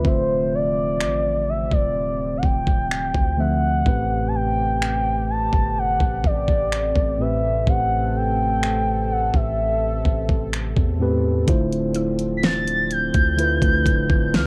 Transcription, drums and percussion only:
0.05 kick
1.01 finger snap
1.72 kick
2.43 kick
2.67 kick
2.91 finger snap
3.15 kick
3.86 kick
4.82 finger snap
5.53 kick
6.00 kick
6.24 kick
6.48 kick
6.72 finger snap
6.96 kick
7.67 kick
8.63 finger snap
9.34 kick
10.05 kick
10.29 kick
10.53 finger snap
10.76 kick
11.48 kick, closed hi-hat
11.73 closed hi-hat
11.95 closed hi-hat
12.19 closed hi-hat
12.43 snare, closed hi-hat
12.68 closed hi-hat
12.91 closed hi-hat
13.14 kick, closed hi-hat
13.39 closed hi-hat
13.62 kick, closed hi-hat
13.86 kick, closed hi-hat
14.10 kick
14.34 snare, closed hi-hat

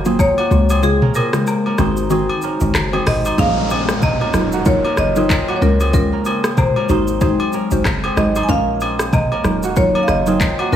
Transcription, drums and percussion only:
0.05 shaker
0.19 kick, low woodblock, shaker
0.38 high agogo
0.51 shaker
0.69 high agogo, shaker
0.83 shaker
1.02 mid tom
1.14 high agogo, shaker
1.33 cross-stick, shaker
1.47 low woodblock, shaker
1.66 high agogo
1.78 cross-stick, shaker
1.97 shaker
2.10 shaker
2.29 high agogo
2.42 shaker
2.60 shaker
2.75 cross-stick, clap, low woodblock, shaker
2.93 high agogo
3.06 cross-stick, mid tom, open hi-hat, shaker
3.25 high agogo, shaker
3.38 kick, shaker
3.70 high agogo, shaker
3.89 cross-stick, shaker
4.02 kick, mid tom, low woodblock, shaker
4.21 high agogo
4.34 cross-stick, shaker
4.52 shaker
4.65 kick, shaker
4.85 high agogo
4.97 cross-stick, shaker
5.16 shaker
5.30 kick, clap, low woodblock, shaker
5.48 high agogo
5.62 shaker
5.80 high agogo, shaker
5.93 kick, shaker
6.25 high agogo, shaker
6.44 cross-stick, shaker
6.57 kick, mid tom, low woodblock, shaker
6.76 high agogo
6.89 shaker
7.08 shaker
7.21 kick, shaker
7.40 high agogo
7.53 shaker
7.71 shaker
7.85 kick, cross-stick, clap, low woodblock, shaker
8.04 high agogo
8.17 cross-stick, shaker
8.35 high agogo, shaker
8.49 kick, shaker
8.80 high agogo, shaker
8.99 cross-stick, shaker
9.13 kick, mid tom, low woodblock, shaker
9.32 high agogo
9.44 cross-stick, shaker
9.63 shaker
9.76 kick, shaker
9.95 high agogo
10.08 cross-stick, shaker
10.26 shaker
10.40 kick, clap, low woodblock, shaker
10.59 high agogo
10.73 shaker

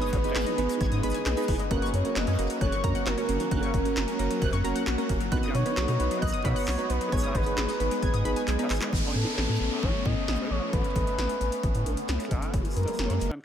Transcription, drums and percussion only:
0.02 closed hi-hat
0.13 kick, closed hi-hat
0.24 closed hi-hat
0.35 snare, clap, closed hi-hat
0.46 closed hi-hat
0.58 closed hi-hat
0.69 closed hi-hat
0.81 kick, closed hi-hat
0.92 closed hi-hat
1.03 closed hi-hat
1.14 closed hi-hat
1.26 snare, clap, closed hi-hat
1.37 closed hi-hat
1.48 kick, open hi-hat
1.59 closed hi-hat
1.71 kick, closed hi-hat
1.82 closed hi-hat
1.94 closed hi-hat
2.05 closed hi-hat
2.16 snare, clap, closed hi-hat
2.27 closed hi-hat
2.39 closed hi-hat
2.50 closed hi-hat
2.61 kick, closed hi-hat
2.72 closed hi-hat
2.84 kick, closed hi-hat
2.95 closed hi-hat
3.06 snare, clap, closed hi-hat
3.18 closed hi-hat
3.29 closed hi-hat
3.40 closed hi-hat
3.51 kick, closed hi-hat
3.63 closed hi-hat
3.74 kick, closed hi-hat
3.85 closed hi-hat
3.97 snare, clap, closed hi-hat
4.08 closed hi-hat
4.19 closed hi-hat
4.31 closed hi-hat
4.42 kick, closed hi-hat
4.53 closed hi-hat
4.65 closed hi-hat
4.76 closed hi-hat
4.87 snare, clap, closed hi-hat
4.98 closed hi-hat
5.09 kick, closed hi-hat
5.21 closed hi-hat
5.32 kick, closed hi-hat
5.43 closed hi-hat
5.55 closed hi-hat
5.66 closed hi-hat
5.77 snare, clap, closed hi-hat
5.88 closed hi-hat
6.00 closed hi-hat
6.11 closed hi-hat
6.22 kick, closed hi-hat
6.33 closed hi-hat
6.45 kick, closed hi-hat
6.56 closed hi-hat
6.68 snare, clap, closed hi-hat
6.79 closed hi-hat
6.90 closed hi-hat
7.01 closed hi-hat
7.12 kick, closed hi-hat
7.24 closed hi-hat
7.35 kick, closed hi-hat
7.46 closed hi-hat
7.58 snare, clap, closed hi-hat
7.69 closed hi-hat
7.80 closed hi-hat
7.91 closed hi-hat
8.03 kick, closed hi-hat
8.14 closed hi-hat
8.25 closed hi-hat
8.36 closed hi-hat
8.48 clap, closed hi-hat
8.59 closed hi-hat
8.70 clap, open hi-hat
8.81 clap, closed hi-hat
8.93 kick
9.38 snare
9.83 kick
10.06 kick
10.28 snare
10.73 kick, closed hi-hat
10.84 closed hi-hat
10.96 kick, closed hi-hat
11.07 closed hi-hat
11.19 snare, closed hi-hat
11.29 closed hi-hat
11.41 closed hi-hat
11.52 closed hi-hat
11.63 kick, closed hi-hat
11.75 closed hi-hat
11.86 closed hi-hat
11.97 closed hi-hat
12.09 snare, closed hi-hat
12.20 closed hi-hat
12.31 kick, closed hi-hat
12.42 closed hi-hat
12.54 kick, closed hi-hat
12.65 closed hi-hat
12.77 closed hi-hat
12.88 closed hi-hat
12.99 snare, closed hi-hat
13.10 closed hi-hat
13.21 closed hi-hat

